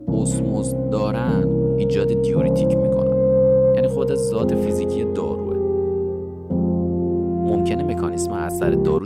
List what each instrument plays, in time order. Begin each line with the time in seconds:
0.07 grand piano C2 E3 A#3 C#4, french horn C4
1.27 grand piano C2 E3 A#3 C#4, french horn A#4
2.35 grand piano C2 E3 A#3 C#4, french horn C5
3.90 french horn A#4
4.40 grand piano F2 F3 G#3 C4, french horn G#4
5.45 french horn G4
6.50 grand piano F2 F3 G#3 C4, french horn F4
8.62 grand piano C#2 F3 A#3, french horn G4